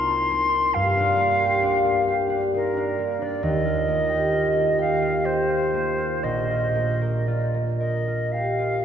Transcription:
Already playing: C2 A#3 D4 F4 C6
0.09 D#4
0.31 A#3
0.53 D#4
0.74 G2 F5
0.97 D4
1.17 A#3
1.39 G4
1.62 D4
1.84 A#3
2.08 G4
2.30 D4
2.54 D#4 A#4
2.77 D4
2.99 A#3
3.22 D4 D5
3.43 D#2 D#5
3.65 F4
3.88 A#3
4.09 G4
4.33 F4
4.56 A#3
4.78 G4 F5
5.02 F4
5.25 G4 C5
5.49 F4
5.74 A#3
5.98 F4
6.23 A#1 D#5
6.51 F4
6.75 A#3
7.01 A#4
7.27 F4 D5
7.54 A#3
7.79 A#4 D#5
8.08 F4
8.32 G4 F5
8.59 F4

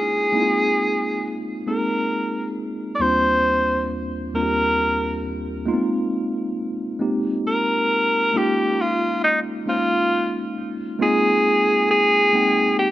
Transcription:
Already playing: G#3 A#3 C#4 D#4 E4 F4 G#4
0.32 G#3 A#3 C4 D#4 E4
0.41 F4
1.66 G#3 A#3 C4 D#4 G#4 A#4
2.95 D5
2.99 D#2 G3 A#3 C4 D4 F4 C5
4.33 D#2 G3 A#3 C4 D4 F4 A#4
4.42 G4
5.66 G#3 A#3 B3 D#4 F4
5.73 C4
6.99 G#3 A#3 C4 D#4 G4
7.47 A#4
8.34 G#3 A#3 C#4 D#4 F4 G4
8.82 F4
9.24 D#4
9.66 G#3 A#3 C#4 D#4 F4
10.99 G#3 A#3 C4 D#4 F4 G#4
11.91 G#4
12.33 G#3 A#3 C4 D#4 G5
12.79 G4

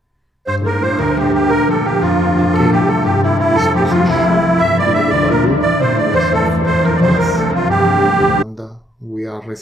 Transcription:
0.47 G2 C5
0.65 G3 A#3 D4 A#4
0.82 G3 A#3 D4 C5
0.98 D2 A#4
1.16 G3 A#3 D4 G4
1.33 G3 A#3 D4 G4
1.49 A#2 A#4
1.68 F3 A#3 D4 A4
1.85 F3 A#3 D4 G4
2.01 F2 F4
2.21 F3 A#3 D4
2.37 F3 A#3 D4
2.53 C3 A4
2.72 G3 C4 E4 G4
2.88 G3 C4 E4 A4
3.04 G2 G4
3.23 G3 C4 E4
3.39 G3 C4 E4
3.55 F2 A4
3.74 F3 A3 C4 G4
3.91 F3 A3 C4 F4
4.08 C2 E4
4.26 F3 A3 C4
4.42 F3 A3 C4
4.58 G2 E5
4.78 G3 A#3 D4 D5
4.94 G3 A#3 D4 E5
5.10 D2 D5
5.29 G3 A#3 D4 A#4
5.45 G3 A#3 D4
5.61 A2 D5
5.79 A3 C4 E4 C5
5.96 A3 C4 E4 D5
6.13 E2 C5
6.32 A3 C4 E4 A4
6.48 A3 C4 E4
6.65 F2 C5
6.83 F3 A3 C4 A#4
6.96 F3 A3 C4 D5
7.02 C5
7.16 C2 A#4
7.34 F3 A3 C4 A4
7.50 F3 A3 C4
7.54 F4
7.67 G2 G4
7.84 G3 A#3 D4
8.01 G3 A#3 D4
8.19 D2
8.37 G3 A#3 D4

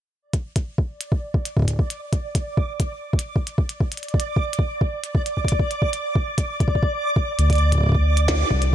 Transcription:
0.22 D5
0.33 kick, closed hi-hat
0.56 kick, closed hi-hat
0.78 kick
1.01 closed hi-hat
1.12 kick
1.34 kick
1.45 closed hi-hat
1.57 kick
1.59 kick
1.62 kick
1.65 kick
1.68 kick, closed hi-hat
1.71 kick
1.73 kick
1.76 kick
1.79 kick
1.90 closed hi-hat
2.13 kick, closed hi-hat
2.35 kick, closed hi-hat
2.57 kick
2.80 kick, closed hi-hat
3.13 kick
3.19 closed hi-hat
3.36 kick
3.47 closed hi-hat
3.58 kick
3.69 closed hi-hat
3.80 kick
3.92 closed hi-hat
3.97 closed hi-hat
4.03 closed hi-hat
4.08 closed hi-hat
4.14 kick
4.20 closed hi-hat
4.36 kick
4.53 closed hi-hat
4.59 kick
4.81 kick
5.04 closed hi-hat
5.15 kick
5.26 closed hi-hat
5.37 kick
5.45 kick, closed hi-hat
5.52 kick
5.59 kick
5.71 closed hi-hat
5.82 kick
5.93 closed hi-hat
6.15 kick
6.38 kick, closed hi-hat
6.60 kick, closed hi-hat
6.68 kick
6.75 kick
6.83 kick
7.16 kick
7.39 D2, closed hi-hat
7.50 kick, closed hi-hat
7.53 closed hi-hat
7.55 closed hi-hat
7.58 closed hi-hat
7.72 kick, closed hi-hat
7.75 kick
7.78 kick
7.81 kick
7.83 kick
7.86 kick
7.89 kick
7.92 kick
7.95 kick
8.17 closed hi-hat
8.28 kick, snare
8.51 C2, kick
8.62 closed hi-hat

